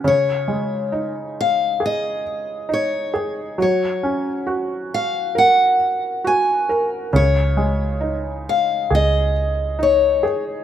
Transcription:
X:1
M:4/4
L:1/16
Q:1/4=68
K:Db
V:1 name="Steel-string acoustic guitar"
d6 f2 e4 d3 z | d4 z2 f2 g4 a3 z | d6 f2 e4 d3 z |]
V:2 name="Felt piano"
D,2 A,2 E4 A4 E2 A2 | G,2 D2 G4 B4 G2 B2 | D,2 A,2 E4 A4 E2 A2 |]
V:3 name="Fingered electric bass" clef=bass
z16 | z16 | D,,8 D,,8 |]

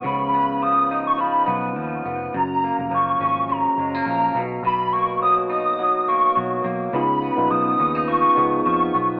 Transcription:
X:1
M:4/4
L:1/16
Q:"Swing 16ths" 1/4=105
K:C#mix
V:1 name="Soft synth lead"
b4 d'3 c' b4 z4 | a4 c'4 a4 a3 z | b2 c'2 d'2 d'4 c'4 z2 | b4 d'4 c'4 c'3 z |]
V:2 name="Tine electric piano"
z16 | z16 | z16 | [B,DEG]2 z [B,DEB]4- [B,DEB] z2 [B,DEG]4 z2 |]
V:3 name="Clean electric guitar" clef=bass
[C,E,B,D]2 B,2 E,2 D2 E,2 B,2 E,2 B,2 | F,,2 A,2 E,2 C2 C,2 G, A, E,2 B,,2 | B,,2 A,2 F,2 D2 F,2 A,2 F,2 A,2 | C,2 B,2 E,2 C D E,2 B,2 E,2 B,2 |]
V:4 name="Picked electric bass" clef=bass
C,,8- C,,2 B,,,2 D,,2 E,,,2 | F,,,3 E,,, F,,,2 G,,,4 F,,,2 A,,,2 B,,,2 | B,,,8- B,,,2 D,,2 B,,,2 B,,,2 | C,,3 A,,, B,,,2 D,,4 C,,2 E,,2 B,,,2 |]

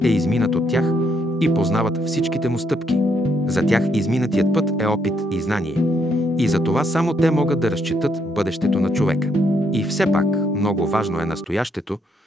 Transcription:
X:1
M:4/4
L:1/8
Q:1/4=84
K:Em
V:1 name="Handpan"
B,2 G2 E2 E2 | B,2 E2 D2 G2 | B,2 G2 E2 E2 | B,2 E2 D2 G2 |]
V:2 name="Handpan" clef=bass
E, B, E,2 E, z3 | G, D, G,2 G, z3 | E, B, E,2 E, z3 | G, D, G,2 G, z3 |]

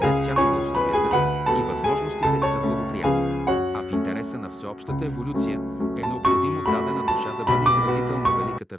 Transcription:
X:1
M:3/4
L:1/8
Q:1/4=149
K:F#m
V:1 name="Upright piano"
[G^eg]2 [cgc']2 [Bb] [Gg] | [Bfb]2 [Aa]2 [Gg]2 | [Aa] [cac']3 [G^eg]2 | [Fcf]6- |
[Fcf]4- [Fcf] a | c'2 b2 a2 | b d'3 c'2 |]
V:2 name="Upright piano"
C,,2 [C^E]4 | D,,2 [B,F]4 | C,,2 [A,C]2 [C,,^E,B,C]2 | F,,2 [A,C]4 |
C,,2 [F,A,C]2 [F,A,C]2 | F,,2 [A,F]4 | B,,,2 [B,F]4 |]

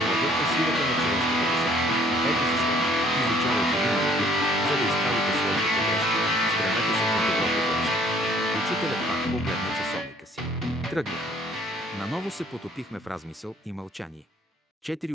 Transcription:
X:1
M:4/4
L:1/8
Q:1/4=131
K:Em
V:1 name="Distorted electric guitar" clef=bass
[E,,B,,E,] [E,,B,,E,] [E,,B,,E,] [E,,B,,E,] [E,,B,,E,] [E,,B,,E,] [E,,B,,E,] [E,,B,,E,] | [E,,B,,E,] [E,,B,,E,] [E,,B,,E,] [E,,B,,E,] [E,,B,,E,] [E,,B,,E,] [E,,B,,E,] [E,,B,,E,] | [G,,D,G,] [G,,D,G,] [G,,D,G,] [G,,D,G,] [G,,D,G,] [G,,D,G,] [G,,D,G,] [G,,D,G,] | [A,,E,A,] [A,,E,A,] [A,,E,A,] [A,,E,A,] [A,,E,A,] [A,,E,A,] [A,,E,A,] [A,,E,A,] |
[E,,B,,E,]2 [A,,E,A,]3 [G,,D,G,]2 [E,,B,,E,] | [E,,B,,] [G,,D,G,] [D,A,D] z2 [E,,B,,] [E,,B,,] z | [E,,B,,E,]2 [A,,E,A,]3 [G,,D,G,]2 [E,,B,,E,] | [E,,B,,] [G,,D,G,] [D,A,D] z [D,A,D] [G,,D,G,] [A,,E,A,] [D,A,D] |]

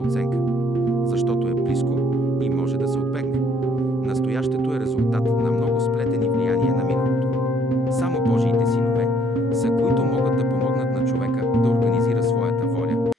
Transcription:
X:1
M:3/4
L:1/16
Q:"Swing 16ths" 1/4=110
K:none
V:1 name="Handpan"
_B,2 F B,2 F B,2 F B,2 G | _D2 _A D2 A D2 A D2 A | C2 G C2 G C2 G C2 G | _B,2 _B B,2 B2 z _D B B, B |
C2 c C2 c2 z C c C _B | _B,2 _B B,2 B2 z _D B B, B | C2 c C2 c2 z C c C _B | _B,2 _B B,2 B2 z _D B B, B |]
V:2 name="Handpan" clef=bass
C,12 | C,12 | C,12 | _B,,12 |
C,12 | _B,,12 | C,12 | _B,,12 |]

